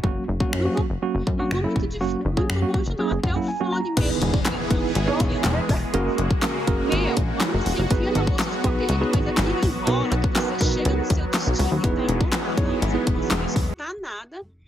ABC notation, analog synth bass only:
X:1
M:4/4
L:1/16
Q:1/4=122
K:F#mix
V:1 name="Analog synth bass" clef=bass
F,,,2 F,,,2 F,,2 z F,,, z F,,, F,,2 F,,,2 E,,,2 | F,,,2 F,,,2 F,,2 z F,,, z F,,, F,,2 z4 | E,,,2 E,,,2 z2 F,,,2 G,,,2 E,,,2 E,,,2 E,,,2 | F,,,2 F,,,2 z2 F,,,2 G,,,2 A,,,2 z F,,, E,,, F,,, |
G,,,2 G,,,2 z2 B,,,2 C,,2 G,,,2 G,,,2 A,,,2 | B,,,2 B,,,2 z2 B,,,2 C,,2 D,,2 z B,,, C,, D,, | E,,,2 E,,,2 z2 F,,,2 G,,,2 E,,,2 E,,,2 E,,,2 |]